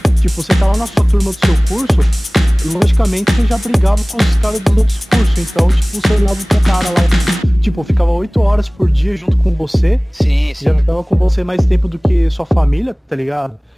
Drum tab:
HH |x--x--o--x--x--x--o--x--x--x--o--x--x--x--o--x--|x--x--o--o--x--x--o--x--x--x--o--x--x--x--o--x--|x--x--o--x--x--x--o--x--x--x--o--x--x--x--o--x--|x--x--o--o--x--x--o--x--x--x--o--x--x--x--o--x--|
SH |x--x-----x--x--x-----x--x--x-----x--x--x-----x--|x--x-----x--x--x-----x--x--x-----x--x--x-----x--|x--x-----x--x--x-----x--x--x-----x--x--x-----x--|x--x-----x--x--x-----x--x--x-----x--x--x-----x--|
SD |------------o-----------------------o-----------|---o--------o-----------------------o-----------|------------o-----------------------o-----------|---o--------o-----------o---o---o---o---o---o---|
BD |o-----------o-----------o-----------o-----------|o-----------o-----------o-----------o-----------|o-----------o-----------o-----------o-----------|o-----------o-----------o-----------o-----------|

HH |------------------------------------------------|------------------------------------------------|------------------------------------------------|
SH |---------------------x-----------x--x--------x--|x--------x--x--------x-----------x-----------x--|x--x-----x--x--------x--x--x-----x--x--x-----x--|
SD |------------------------------------------------|------------------------------------------------|------------------------------------------------|
BD |o-----------o-----------o-----------o-----------|o-----------o-----------o-----------o-----------|o-----------o-----------o-----------o-----------|